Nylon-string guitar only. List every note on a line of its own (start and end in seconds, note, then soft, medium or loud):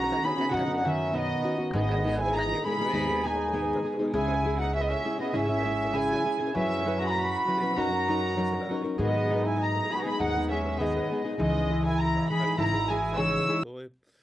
0.00 0.23 D#3 soft
0.00 0.24 B3 medium
0.00 0.24 C#4 medium
0.00 0.24 F#4 medium
0.24 0.38 D#3 soft
0.24 0.38 B3 soft
0.24 0.37 C#4 soft
0.24 0.36 F#4 soft
0.37 0.50 B3 soft
0.37 0.50 C#4 soft
0.37 0.50 F#4 soft
0.50 0.68 B2 medium
0.50 0.68 D#3 medium
0.50 0.67 B3 medium
0.50 0.65 C#4 medium
0.50 0.65 F#4 medium
0.66 0.83 B3 soft
0.66 0.83 C#4 soft
0.66 0.84 F#4 soft
0.83 1.12 D#3 medium
0.83 1.12 B3 medium
0.83 1.12 C#4 medium
0.83 1.12 F#4 medium
1.12 1.44 B2 medium
1.12 1.42 D#3 medium
1.12 1.42 B3 medium
1.12 1.43 C#4 medium
1.12 1.43 F#4 medium
1.43 1.58 D#3 soft
1.43 1.58 B3 medium
1.43 1.58 C#4 medium
1.43 1.57 F#4 medium
1.58 1.73 B3 soft
1.58 1.74 C#4 soft
1.58 1.73 F#4 medium
1.74 2.05 G#2 medium
1.74 2.05 D#3 medium
1.74 2.04 G#3 medium
1.74 2.05 B3 medium
1.74 2.05 D#4 medium
1.74 2.06 G#4 medium
2.05 2.66 G#3 medium
2.05 2.65 B3 medium
2.05 2.65 D#4 medium
2.05 2.67 G#4 medium
2.66 2.80 G#3 soft
2.66 2.79 B3 soft
2.66 2.79 D#4 medium
2.66 2.78 G#4 soft
2.80 2.92 G#3 soft
2.80 2.92 B3 soft
2.80 2.93 D#4 soft
2.80 2.93 G#4 soft
2.93 3.09 G#2 medium
2.93 3.09 D#3 medium
2.93 3.09 G#3 medium
2.93 3.09 B3 medium
2.93 3.09 D#4 medium
2.93 3.08 G#4 medium
3.09 3.23 G#3 soft
3.09 3.23 B3 soft
3.09 3.24 D#4 soft
3.09 3.25 G#4 soft
3.24 3.52 G#3 medium
3.24 3.53 B3 medium
3.24 3.52 D#4 medium
3.24 3.53 G#4 medium
3.53 3.84 G#2 medium
3.53 3.85 D#3 medium
3.53 3.81 G#3 medium
3.53 3.82 B3 medium
3.53 3.83 D#4 medium
3.53 3.83 G#4 medium
3.82 3.98 G#3 medium
3.82 3.98 B3 medium
3.82 3.98 D#4 medium
3.82 3.97 G#4 medium
3.99 4.13 G#3 soft
3.99 4.14 B3 soft
3.99 4.14 D#4 medium
3.99 4.13 G#4 medium
4.14 4.45 C#3 medium
4.14 4.44 G#3 medium
4.14 4.45 C#4 medium
4.14 4.45 E4 medium
4.14 4.45 G#4 medium
4.45 5.03 G#3 soft
4.45 5.04 C#4 medium
4.45 5.05 E4 medium
4.45 5.05 G#4 medium
5.04 5.19 G#3 soft
5.04 5.19 C#4 soft
5.04 5.19 E4 soft
5.04 5.18 G#4 medium
5.19 5.33 C#4 soft
5.19 5.33 E4 soft
5.19 5.33 G#4 soft
5.32 5.49 C#3 medium
5.32 5.49 G#3 medium
5.32 5.50 C#4 medium
5.32 5.49 E4 medium
5.32 5.48 G#4 medium
5.49 5.66 C#4 soft
5.49 5.66 E4 soft
5.49 5.65 G#4 medium
5.66 5.92 G#3 medium
5.66 5.93 C#4 medium
5.66 5.92 E4 medium
5.66 5.94 G#4 medium
5.93 6.25 C#3 medium
5.93 6.24 G#3 medium
5.93 6.24 C#4 medium
5.93 6.25 E4 medium
5.93 6.25 G#4 medium
6.25 6.40 G#3 medium
6.25 6.40 C#4 medium
6.25 6.40 E4 medium
6.25 6.39 G#4 medium
6.40 6.54 C#4 soft
6.40 6.55 E4 soft
6.40 6.55 G#4 medium
6.55 6.85 F#3 medium
6.55 6.86 C#4 medium
6.55 6.86 E4 medium
6.55 6.87 B4 medium
6.86 7.46 F#3 medium
6.86 7.46 C#4 medium
6.86 7.48 E4 medium
6.86 7.48 B4 medium
7.47 7.62 F#3 soft
7.47 7.62 C#4 soft
7.47 7.61 E4 soft
7.47 7.60 B4 medium
7.62 7.76 C#4 soft
7.62 7.77 E4 soft
7.62 7.76 B4 medium
7.77 7.93 F#3 medium
7.77 7.93 C#4 medium
7.77 7.92 D#4 medium
7.77 7.91 A#4 medium
7.92 8.08 C#4 soft
7.92 8.09 D#4 soft
7.92 8.08 A#4 soft
8.08 8.36 F#3 medium
8.08 8.36 C#4 medium
8.08 8.37 D#4 medium
8.08 8.37 A#4 medium
8.37 8.68 F#3 medium
8.37 8.69 C#4 soft
8.37 8.70 D#4 medium
8.37 8.69 A#4 medium
8.69 8.84 F#3 medium
8.69 8.84 C#4 medium
8.69 8.83 D#4 medium
8.69 8.83 A#4 medium
8.84 8.99 C#4 soft
8.84 8.99 D#4 soft
8.84 8.99 A#4 medium
8.99 9.30 G#2 medium
8.99 9.30 D#3 medium
8.99 9.30 G#3 medium
8.99 9.30 B3 medium
8.99 9.30 D#4 medium
8.99 9.31 G#4 medium
9.31 9.92 G#3 medium
9.31 9.91 B3 medium
9.31 9.93 D#4 medium
9.31 9.94 G#4 medium
9.93 10.06 G#3 soft
9.93 10.04 B3 soft
9.93 10.04 D#4 medium
9.93 10.04 G#4 medium
10.05 10.20 G#3 soft
10.05 10.19 B3 soft
10.05 10.19 D#4 soft
10.05 10.19 G#4 soft
10.20 10.36 G#2 medium
10.20 10.36 D#3 medium
10.20 10.36 G#3 medium
10.20 10.36 B3 medium
10.20 10.36 D#4 medium
10.20 10.36 G#4 medium
10.37 10.50 G#3 soft
10.37 10.52 B3 soft
10.37 10.52 D#4 soft
10.37 10.52 G#4 soft
10.52 10.79 G#3 medium
10.52 10.79 B3 medium
10.52 10.80 G#4 medium
10.80 11.11 G#2 medium
10.80 11.11 D#3 medium
10.80 11.10 G#3 medium
10.80 11.10 B3 medium
10.80 11.12 D#4 medium
10.80 11.11 G#4 medium
11.11 11.25 G#3 soft
11.11 11.25 B3 medium
11.11 11.24 D#4 medium
11.11 11.23 G#4 medium
11.24 11.38 G#3 soft
11.24 11.39 B3 soft
11.24 11.38 D#4 soft
11.24 11.38 G#4 soft
11.38 11.70 C#3 medium
11.38 11.69 E3 medium
11.38 11.71 G#3 medium
11.38 11.71 D#4 medium
11.38 11.71 G#4 medium
11.71 12.28 E3 medium
11.71 12.29 G#3 medium
11.71 12.30 G#4 medium
12.29 12.44 E3 soft
12.29 12.44 G#3 medium
12.29 12.44 D#4 soft
12.29 12.42 G#4 soft
12.43 12.57 G#3 soft
12.43 12.57 D#4 soft
12.43 12.58 G#4 soft
12.58 12.74 C#3 medium
12.58 12.74 E3 medium
12.58 12.74 G#3 medium
12.58 12.73 D#4 medium
12.58 12.73 G#4 medium
12.74 12.89 G#3 soft
12.74 12.90 D#4 soft
12.74 12.90 G#4 soft
12.90 13.15 E3 medium
12.90 13.16 G#3 medium
12.90 13.17 G#4 medium
13.17 13.49 C#3 medium
13.17 13.47 E3 medium
13.17 13.48 G#3 medium
13.17 13.48 D#4 medium
13.17 13.49 G#4 medium
13.48 13.63 E3 medium
13.48 13.62 G#3 medium
13.48 13.61 D#4 medium
13.48 13.61 G#4 medium